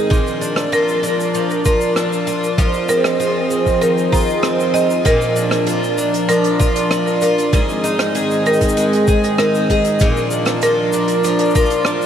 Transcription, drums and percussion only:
0.11 kick, shaker
0.27 shaker
0.43 shaker
0.56 cross-stick, shaker
0.73 shaker
0.88 shaker
1.04 shaker
1.20 shaker
1.34 shaker
1.50 shaker
1.65 kick, shaker
1.81 shaker
1.96 cross-stick, shaker
2.13 shaker
2.28 shaker
2.44 shaker
2.58 kick, shaker
2.73 shaker
2.89 shaker
3.04 cross-stick, shaker
3.21 shaker
3.51 shaker
3.66 kick, shaker
3.83 shaker
3.98 shaker
4.13 kick, shaker
4.17 shaker
4.19 shaker
4.24 shaker
4.27 shaker
4.30 shaker
4.43 cross-stick, shaker
4.60 shaker
4.75 shaker
4.90 shaker
5.05 kick, closed hi-hat, shaker
5.21 shaker
5.37 shaker
5.51 cross-stick, closed hi-hat, shaker
5.67 closed hi-hat, shaker
5.84 shaker
5.98 shaker
6.14 closed hi-hat, shaker
6.29 closed hi-hat, shaker
6.44 closed hi-hat, shaker
6.60 kick, shaker
6.76 closed hi-hat, shaker
6.91 cross-stick, shaker
7.07 shaker
7.21 closed hi-hat, shaker
7.38 closed hi-hat, shaker
7.53 kick, closed hi-hat, shaker
7.69 shaker
7.85 shaker
7.99 cross-stick, closed hi-hat, shaker
8.15 closed hi-hat, shaker
8.31 shaker
8.46 shaker
8.53 shaker
8.61 kick, closed hi-hat, shaker
8.69 shaker
8.77 closed hi-hat, shaker
8.93 closed hi-hat, shaker
9.08 kick, shaker
9.24 closed hi-hat, shaker
9.38 cross-stick, shaker
9.55 shaker
9.70 kick, closed hi-hat
9.85 closed hi-hat, shaker
10.00 kick, closed hi-hat, shaker
10.17 shaker
10.31 shaker
10.45 cross-stick, closed hi-hat, shaker
10.61 closed hi-hat, shaker
10.93 shaker
11.08 closed hi-hat, shaker
11.24 closed hi-hat, shaker
11.39 closed hi-hat, shaker
11.45 shaker
11.50 shaker
11.55 kick, shaker
11.60 shaker
11.65 shaker
11.70 closed hi-hat, shaker
11.85 cross-stick, shaker
12.02 shaker

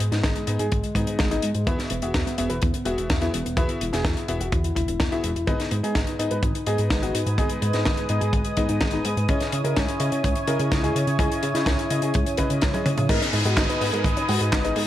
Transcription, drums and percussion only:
0.00 closed hi-hat
0.12 snare, closed hi-hat
0.23 kick, snare, closed hi-hat
0.36 closed hi-hat
0.47 closed hi-hat
0.59 closed hi-hat
0.72 kick, closed hi-hat
0.84 closed hi-hat
0.95 kick, closed hi-hat
1.07 closed hi-hat
1.19 kick, snare, closed hi-hat
1.31 closed hi-hat
1.42 closed hi-hat
1.54 closed hi-hat
1.67 kick, closed hi-hat
1.79 snare, closed hi-hat
1.90 closed hi-hat
2.02 closed hi-hat
2.14 kick, snare, closed hi-hat
2.27 closed hi-hat
2.38 closed hi-hat
2.50 closed hi-hat
2.62 kick, closed hi-hat
2.74 closed hi-hat
2.86 closed hi-hat
2.98 closed hi-hat
3.10 kick, snare, closed hi-hat
3.22 closed hi-hat
3.34 closed hi-hat
3.46 closed hi-hat
3.57 kick, closed hi-hat
3.69 closed hi-hat
3.81 closed hi-hat
3.93 snare, closed hi-hat
4.05 kick, snare, closed hi-hat
4.17 closed hi-hat
4.28 closed hi-hat
4.41 closed hi-hat
4.52 kick, closed hi-hat
4.64 closed hi-hat
4.76 kick, closed hi-hat
4.88 closed hi-hat
5.00 kick, snare, closed hi-hat
5.12 closed hi-hat
5.24 closed hi-hat
5.36 closed hi-hat
5.47 kick, closed hi-hat
5.60 snare, closed hi-hat
5.71 closed hi-hat
5.84 closed hi-hat
5.95 kick, snare, closed hi-hat
6.07 closed hi-hat
6.20 closed hi-hat
6.31 closed hi-hat
6.43 kick, closed hi-hat
6.55 closed hi-hat
6.67 closed hi-hat
6.78 closed hi-hat
6.90 kick, snare, closed hi-hat
7.03 closed hi-hat
7.15 closed hi-hat
7.26 closed hi-hat
7.38 kick, closed hi-hat
7.49 closed hi-hat
7.62 closed hi-hat
7.73 snare, closed hi-hat
7.85 kick, snare, closed hi-hat
7.97 closed hi-hat
8.09 closed hi-hat
8.21 closed hi-hat
8.33 kick, closed hi-hat
8.45 closed hi-hat
8.57 kick, closed hi-hat
8.69 closed hi-hat
8.80 kick, snare, closed hi-hat
8.91 closed hi-hat
9.05 closed hi-hat
9.17 closed hi-hat
9.29 kick, closed hi-hat
9.40 snare, closed hi-hat
9.52 closed hi-hat
9.65 closed hi-hat
9.77 kick, snare, closed hi-hat
9.88 closed hi-hat
10.00 closed hi-hat
10.12 closed hi-hat
10.24 kick, closed hi-hat
10.35 closed hi-hat
10.47 closed hi-hat
10.59 closed hi-hat
10.72 kick, snare, closed hi-hat
10.84 closed hi-hat
10.96 closed hi-hat
11.07 closed hi-hat
11.19 kick, closed hi-hat
11.32 closed hi-hat
11.43 closed hi-hat
11.55 snare, closed hi-hat
11.66 kick, snare, closed hi-hat
11.79 closed hi-hat
11.90 closed hi-hat
12.02 closed hi-hat
12.14 kick, closed hi-hat
12.26 closed hi-hat
12.37 kick, closed hi-hat
12.50 closed hi-hat
12.61 kick, snare, closed hi-hat
12.74 closed hi-hat, high tom
12.86 closed hi-hat, mid tom
12.97 closed hi-hat, mid tom
13.09 kick, closed hi-hat, crash
13.22 snare, closed hi-hat
13.33 open hi-hat
13.45 closed hi-hat
13.57 kick, snare, clap, closed hi-hat
13.70 closed hi-hat
13.81 open hi-hat
13.94 closed hi-hat
14.04 kick, closed hi-hat
14.17 closed hi-hat
14.29 open hi-hat
14.41 closed hi-hat
14.53 kick, snare, clap, closed hi-hat
14.65 closed hi-hat
14.76 open hi-hat

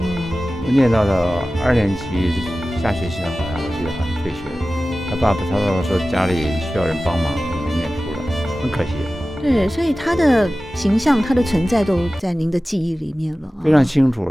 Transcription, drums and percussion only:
0.00 bodhran
0.17 bodhran
0.32 bodhran
0.62 bodhran
0.78 bodhran
0.93 bodhran
1.24 bodhran
1.41 bodhran
1.55 bodhran
1.84 bodhran
2.01 bodhran
2.15 bodhran
2.46 bodhran
2.63 bodhran
2.77 bodhran
3.07 bodhran
3.24 bodhran
3.39 bodhran
3.56 bodhran
3.69 bodhran
3.86 bodhran
3.99 bodhran
4.16 bodhran
4.30 bodhran
4.46 bodhran
4.61 bodhran
4.91 bodhran
5.08 bodhran
5.21 bodhran
5.52 bodhran
5.68 bodhran
5.83 bodhran
6.13 bodhran
6.30 bodhran
6.44 bodhran
6.75 bodhran
6.92 bodhran
7.06 bodhran
7.36 bodhran
7.53 bodhran
7.66 bodhran
7.97 bodhran
8.15 bodhran
8.28 bodhran
8.45 bodhran
8.58 bodhran
8.75 bodhran
8.89 bodhran
9.06 bodhran
9.21 bodhran
9.37 bodhran
9.51 bodhran
9.68 bodhran
9.81 bodhran
9.98 bodhran
10.13 bodhran
10.29 bodhran
10.42 bodhran
10.74 bodhran
10.89 bodhran
11.03 bodhran
11.20 bodhran
11.34 bodhran
11.52 bodhran
11.66 bodhran
11.83 bodhran
11.96 bodhran
12.13 bodhran

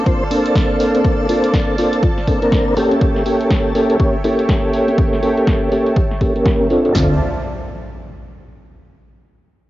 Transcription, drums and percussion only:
0.06 kick, closed hi-hat
0.31 open hi-hat
0.46 closed hi-hat
0.55 kick, snare, closed hi-hat
0.80 open hi-hat
0.95 closed hi-hat
1.05 kick, closed hi-hat
1.29 open hi-hat
1.44 closed hi-hat
1.54 kick, snare, closed hi-hat
1.78 open hi-hat
1.93 closed hi-hat
2.03 kick, closed hi-hat
2.18 snare
2.28 kick, open hi-hat
2.42 closed hi-hat
2.52 kick, snare, closed hi-hat
2.77 open hi-hat
2.91 closed hi-hat
3.01 kick, closed hi-hat
3.16 snare
3.26 open hi-hat
3.41 closed hi-hat
3.51 kick, snare, closed hi-hat
3.75 open hi-hat
3.90 closed hi-hat
4.00 kick, closed hi-hat
4.24 open hi-hat
4.39 closed hi-hat
4.49 kick, snare, closed hi-hat
4.73 open hi-hat
4.88 closed hi-hat
4.98 kick, closed hi-hat
5.13 snare
5.23 open hi-hat
5.37 closed hi-hat
5.47 kick, snare, closed hi-hat
5.72 open hi-hat
5.86 closed hi-hat
5.96 kick, closed hi-hat
6.11 snare
6.21 kick, open hi-hat
6.36 closed hi-hat
6.46 kick, snare
6.70 open hi-hat
6.85 closed hi-hat
6.95 kick, snare

